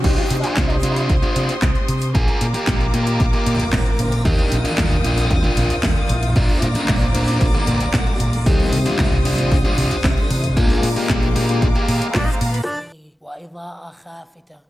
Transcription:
0.04 C2 D#4 G4 C5 C6 D#6, kick, closed hi-hat, crash
0.17 closed hi-hat
0.30 C3, closed hi-hat
0.43 D4 F4, closed hi-hat
0.57 C2, kick, snare, clap, closed hi-hat
0.70 closed hi-hat
0.83 C3 D4 F4, closed hi-hat
0.96 closed hi-hat
1.09 C2, kick, closed hi-hat
1.22 D4 F4, closed hi-hat
1.36 C3, closed hi-hat
1.49 closed hi-hat
1.62 C2, kick, snare, clap, closed hi-hat
1.75 closed hi-hat
1.88 C3, closed hi-hat
2.02 closed hi-hat
2.15 A#1 F4 G#4 A#4 A#5 D6, kick, closed hi-hat
2.28 closed hi-hat
2.41 A#2, closed hi-hat
2.54 A#3 G4, closed hi-hat
2.67 A#1, kick, snare, clap, closed hi-hat
2.81 closed hi-hat
2.94 A#2 A#3 G4, closed hi-hat
3.07 closed hi-hat
3.20 A#1, kick, closed hi-hat
3.33 A#3 G4, closed hi-hat
3.46 A#2, closed hi-hat
3.60 closed hi-hat
3.73 A#1, kick, snare, clap, closed hi-hat
3.86 closed hi-hat
3.99 A#2, closed hi-hat
4.12 closed hi-hat
4.25 D#2 D#4 F4 G4 G5 D#6, kick, closed hi-hat
4.39 closed hi-hat
4.52 A#1, closed hi-hat
4.65 D4 F4, closed hi-hat
4.78 D#2, kick, snare, clap, closed hi-hat
4.91 closed hi-hat
5.04 A#1 D4 F4, closed hi-hat
5.18 closed hi-hat
5.30 D#2, kick, closed hi-hat
5.44 D4 F4, closed hi-hat
5.57 A#1, closed hi-hat
5.70 closed hi-hat
5.83 D#2, kick, snare, clap, closed hi-hat
5.96 closed hi-hat
6.09 A#1, closed hi-hat
6.23 closed hi-hat
6.36 A#1 D4 F4 D5 A#5 D6, kick, closed hi-hat
6.49 closed hi-hat
6.62 A#2, closed hi-hat
6.75 A#3 D4, closed hi-hat
6.88 A#1, kick, snare, clap, closed hi-hat
7.01 closed hi-hat
7.14 A#2 A#3 D4, closed hi-hat
7.28 closed hi-hat
7.41 A#1, kick, closed hi-hat
7.54 D3 A#3, closed hi-hat
7.67 A#2, closed hi-hat
7.81 closed hi-hat
7.94 A#1, kick, snare, clap, closed hi-hat
8.07 closed hi-hat
8.20 A#2, closed hi-hat
8.33 closed hi-hat
8.46 C2 C3 D#3 G3 C4 D#4 G4 C5 C6 D#6, kick, closed hi-hat
8.59 closed hi-hat
8.73 C3, open hi-hat
8.86 D4 F4, closed hi-hat
8.99 C2, kick, snare, clap, closed hi-hat
9.12 closed hi-hat
9.25 C3 D4 F4, open hi-hat
9.38 C3 G3 C4 D#4 G4, closed hi-hat
9.51 C2, kick, closed hi-hat
9.64 D4 F4, closed hi-hat
9.78 C3, open hi-hat
9.91 closed hi-hat
10.04 C2, kick, snare, clap, closed hi-hat
10.18 closed hi-hat
10.30 C3, open hi-hat
10.44 closed hi-hat
10.57 A#1 A#2 G#3 A#3 D4 F4 G#4 F5 A#5 D6, kick, closed hi-hat
10.70 closed hi-hat
10.83 A#2, open hi-hat
10.96 A#3 G4, open hi-hat
11.09 A#1, kick, snare, clap, closed hi-hat
11.23 closed hi-hat
11.36 A#2 A#3 G4, open hi-hat
11.49 A#2 G#3 A#3 D4 F4, closed hi-hat
11.62 A#1, kick, closed hi-hat
11.75 A#3 G4, closed hi-hat
11.88 A#2, open hi-hat
12.02 closed hi-hat
12.15 A#1, kick, snare, clap, closed hi-hat
12.28 closed hi-hat
12.41 A#2, open hi-hat
12.54 closed hi-hat

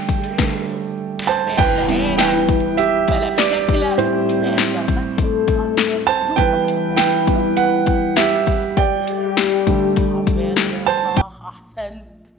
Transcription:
Already playing: D3 G3 A3 D5 G5
0.09 kick, closed hi-hat
0.24 closed hi-hat
0.38 D3 G3 A3, kick, snare
1.27 C5 A5
1.57 E3 E4 B4 G5, kick, closed hi-hat, crash, impact
1.88 E3 G3 B3, closed hi-hat
2.18 B4 G5, snare, closed hi-hat
2.49 kick, closed hi-hat
2.77 G4 E5, closed hi-hat
3.08 kick, closed hi-hat
3.38 G4 D5, snare, closed hi-hat
3.68 G3 G4, kick, open hi-hat
3.97 A2 G3 C4 E4 C5, closed hi-hat
4.29 closed hi-hat
4.58 snare, closed hi-hat
4.88 kick, closed hi-hat
5.18 A3 A4, kick, closed hi-hat
5.48 kick, closed hi-hat
5.77 snare, closed hi-hat
6.07 C5 A5, open hi-hat
6.36 E3 G3 B3 E4 B4 G5, kick, closed hi-hat
6.68 closed hi-hat
6.96 B4 G5, snare, closed hi-hat
7.27 E3 G3 B3, kick, closed hi-hat
7.57 B4 F#5, closed hi-hat
7.86 kick, closed hi-hat
8.16 G4 E5, snare, closed hi-hat
8.46 kick, open hi-hat
8.77 G3 G4 D5 G5, kick, closed hi-hat
9.07 closed hi-hat
9.37 snare, closed hi-hat
9.67 D3 G3 A3, kick, closed hi-hat
9.96 kick, closed hi-hat
10.27 kick, closed hi-hat
10.56 snare, closed hi-hat
10.86 C5 A5, open hi-hat
11.16 E3 G3 B3 E4 B4 G5, kick, closed hi-hat

